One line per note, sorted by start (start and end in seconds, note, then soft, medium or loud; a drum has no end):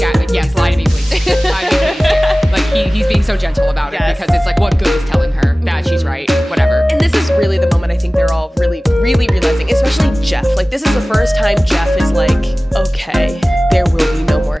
0.00 0.12 A#4 loud
0.00 closed hi-hat medium
0.00 shaker medium
0.14 0.53 A#1 medium
0.14 kick medium
0.14 cross-stick loud
0.14 high timbale medium
0.14 shaker medium
0.29 0.39 A#4 medium
0.29 closed hi-hat medium
0.29 high tom medium
0.29 shaker medium
0.43 closed hi-hat medium
0.43 mid tom medium
0.43 shaker medium
0.57 0.83 A#1 medium
0.57 0.83 A#3 medium
0.57 0.83 C#4 medium
0.57 0.83 F4 medium
0.57 0.68 C#5 medium
0.57 0.84 C#5 medium
0.57 closed hi-hat medium
0.57 mid tom medium
0.57 shaker soft
0.71 floor tom loud
0.71 shaker medium
0.86 1.24 G#1 loud
0.86 kick loud
0.86 downlifter medium
1.28 1.54 G#1 medium
1.28 1.39 C5 medium
1.71 1.84 G#1 medium
1.71 1.82 C#5 medium
1.71 snare loud
2.00 2.38 F#1 medium
2.00 2.40 D#5 loud
2.00 kick medium
2.43 2.81 G#1 medium
2.43 kick medium
2.57 snare loud
2.71 2.82 C#5 medium
2.86 3.11 G#1 medium
3.00 3.11 C5 medium
3.14 3.53 F1 loud
3.14 kick loud
3.57 3.83 F1 loud
3.57 3.68 C#5 medium
4.00 4.13 F#1 loud
4.00 4.10 D#5 medium
4.28 4.67 F1 loud
4.28 4.69 F5 loud
4.28 kick medium
4.57 kick medium
4.72 5.10 F1 medium
4.72 kick medium
4.85 4.96 A#4 medium
4.85 snare loud
5.14 5.40 F1 loud
5.14 5.25 C5 medium
5.14 kick loud
5.43 5.81 D#2 loud
5.43 kick loud
5.86 6.11 D#2 medium
5.86 5.96 C5 medium
6.28 6.41 D#2 loud
6.28 6.39 C#5 medium
6.28 snare loud
6.57 6.95 C#2 loud
6.57 6.98 D#5 loud
6.57 kick medium
7.00 7.38 D#2 medium
7.00 kick medium
7.14 snare loud
7.29 7.39 C#5 medium
7.43 7.68 D#2 medium
7.57 7.68 C5 medium
7.71 8.10 A#1 loud
7.71 kick loud
7.71 closed hi-hat medium
8.00 closed hi-hat medium
8.14 8.40 A#1 medium
8.14 8.25 C#5 medium
8.28 closed hi-hat medium
8.57 8.70 A#1 medium
8.57 8.68 C5 medium
8.57 closed hi-hat soft
8.85 9.24 G#1 medium
8.85 9.26 A#4 loud
8.85 kick medium
8.85 closed hi-hat medium
9.14 kick medium
9.14 closed hi-hat soft
9.29 9.67 A#1 medium
9.29 kick medium
9.29 cross-stick medium
9.42 9.53 A#4 medium
9.42 snare loud
9.42 closed hi-hat medium
9.71 9.97 A#1 medium
9.71 9.82 C#5 medium
9.71 closed hi-hat medium
9.86 snare medium
10.00 10.38 G#1 loud
10.00 10.52 G#3 medium
10.00 10.52 C#4 medium
10.00 10.53 D#4 medium
10.00 10.53 C#5 loud
10.00 kick loud
10.00 closed hi-hat medium
10.00 shaker medium
10.15 shaker medium
10.29 closed hi-hat medium
10.29 shaker medium
10.43 10.68 G#1 medium
10.43 10.53 C5 medium
10.43 shaker medium
10.57 closed hi-hat medium
10.57 shaker medium
10.72 shaker medium
10.85 10.98 G#1 medium
10.85 10.99 G#3 medium
10.85 10.99 C#4 medium
10.85 10.99 D#4 medium
10.85 10.96 C#5 medium
10.85 10.99 C#5 medium
10.85 snare loud
10.85 closed hi-hat medium
11.00 shaker medium
11.14 11.52 F#1 medium
11.14 11.55 D#5 loud
11.14 kick medium
11.14 closed hi-hat medium
11.14 shaker medium
11.28 shaker medium
11.43 closed hi-hat medium
11.43 shaker medium
11.57 11.95 G#1 medium
11.57 kick medium
11.57 shaker medium
11.71 snare loud
11.71 closed hi-hat medium
11.71 shaker medium
11.85 11.96 C#5 medium
11.85 shaker medium
12.00 12.25 G#1 medium
12.00 12.26 G#3 medium
12.00 12.26 C#4 medium
12.00 12.26 D#4 medium
12.00 12.26 C#5 medium
12.00 closed hi-hat medium
12.00 shaker soft
12.14 12.25 C5 medium
12.14 shaker medium
12.28 12.67 F1 loud
12.28 12.81 G#3 loud
12.28 12.81 C4 medium
12.28 12.81 F4 medium
12.28 12.81 C5 loud
12.28 kick loud
12.28 closed hi-hat medium
12.28 shaker medium
12.43 shaker medium
12.57 closed hi-hat medium
12.57 shaker medium
12.71 12.97 F1 loud
12.71 12.82 C#5 medium
12.71 shaker medium
12.85 closed hi-hat medium
12.85 shaker medium
13.00 shaker medium
13.14 13.27 F#1 loud
13.14 13.27 G#3 medium
13.14 13.27 C4 medium
13.14 13.27 F4 medium
13.14 13.27 C5 medium
13.14 13.25 D#5 medium
13.14 closed hi-hat medium
13.29 shaker medium
13.43 13.81 F1 loud
13.43 13.83 F5 loud
13.43 kick medium
13.43 closed hi-hat medium
13.43 shaker medium
13.57 shaker soft
13.71 kick medium
13.71 closed hi-hat soft
13.71 shaker medium
13.86 14.24 F1 medium
13.86 kick medium
13.86 shaker medium
14.00 14.10 A#4 medium
14.00 snare loud
14.00 closed hi-hat medium
14.00 shaker medium
14.15 shaker medium
14.28 14.54 F1 medium
14.28 14.55 G#3 medium
14.28 14.55 C4 medium
14.28 14.55 F4 medium
14.28 14.39 C5 medium
14.28 14.55 C5 medium
14.28 kick loud
14.28 closed hi-hat medium
14.28 high timbale medium
14.28 shaker soft
14.43 shaker medium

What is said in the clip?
Ga- yes, lie to me, please. lie to me, please. Yeah. Like he he's being so gentle about Yes. it because it's like, what good is telling her that she's mm-hmm. right? Whatever. And this is really the moment I think they're all really, really realizing, especially Jeff. Like, this is the first time Jeff is like, okay, there will be no more